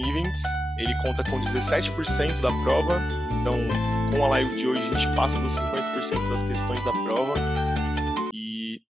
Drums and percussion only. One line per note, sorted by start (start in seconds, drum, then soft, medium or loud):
1.29 shaker medium
1.90 shaker medium
2.10 shaker soft
2.19 shaker soft
2.48 shaker loud
2.90 shaker soft
3.11 shaker medium
3.62 shaker soft
3.71 shaker medium
4.33 shaker loud
4.44 shaker soft
4.93 shaker loud
5.54 shaker loud
5.65 shaker soft
6.05 shaker soft
6.14 shaker loud
6.75 shaker loud
6.85 shaker soft
7.26 shaker soft
7.36 shaker loud
7.77 shaker soft
7.87 shaker soft
7.97 shaker loud
8.07 shaker soft